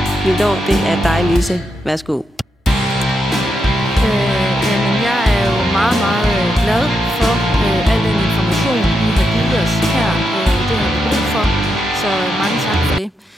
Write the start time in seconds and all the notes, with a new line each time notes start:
Already playing: G1 G2 D3 G3 B3 D4
0.05 closed hi-hat
0.38 closed hi-hat
0.70 G2, kick, snare, closed hi-hat
1.03 G1, kick, closed hi-hat
1.35 kick, crash
2.66 C2 C3 G3 C4 E4, kick, crash
2.99 C3 G3 C4 E4
3.31 C3 G3 C4 E4, snare, closed hi-hat
3.64 C2 C3 G3 C4 E4, kick
3.95 C2 C3 G3 C4 E4, kick, closed hi-hat
4.28 C3 G3 C4 E4
4.60 C3 G3 C4 E4, snare, closed hi-hat
4.92 C3 G3 C4 E4
5.26 A#1 A#2 D3 F3 A#3 F4, kick, closed hi-hat
5.44 snare
5.59 F2 A#2 D3 F3 A#3 F4
5.91 A#2 D3 F3 A#3 F4, snare, closed hi-hat
6.24 A#1 A#2 D3 F3 A#3 F4, kick
6.56 A#1 A#2 D3 F3 A#3 F4, kick, closed hi-hat
6.88 A#2 D3 F3 A#3 F4
7.20 A#1 A#2 D3 F3 A#3 F4, kick, snare, closed hi-hat
7.39 snare
7.53 G#1 A#2 D3 F3 A#3 F4, kick
7.85 A1 A2 E3 A3 C#4 E4, kick, closed hi-hat
8.19 A2 E3 A3 C#4 E4
8.51 A2 E3 A3 C#4 E4, snare, closed hi-hat
8.83 A1 A2 E3 A3 C#4 E4, kick
9.16 A1 A2 E3 A3 C#4 E4, kick, closed hi-hat
9.49 A2 E3 A3 C#4 E4
9.81 A2 E3 A3 C#4 E4, snare, closed hi-hat
9.99 snare
10.14 A2 E3 A3 C#4 E4
10.46 G1 G2 D3 G3 B3 D4, kick, closed hi-hat
10.78 D2 G2 D3 G3 B3 D4
11.10 G2 D3 G3 B3 D4, snare, closed hi-hat
11.42 G1 G2 D3 G3 B3 D4, kick
11.62 snare
11.75 G2 D3 G3 B3 D4
12.07 G2 D3 G3 B3 D4
12.39 G2 D3 G3 B3 D4, snare
12.57 high tom
12.71 G2 D3 G3 B3 D4, mid tom
12.89 floor tom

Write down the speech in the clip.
vi når, det er dig, Lise. Værsgo. Øh, jamen, jeg er jo meget, meget øh, glad for øh, al den information, I har givet os her. Øh, det har vi brug for, så mange tak for det.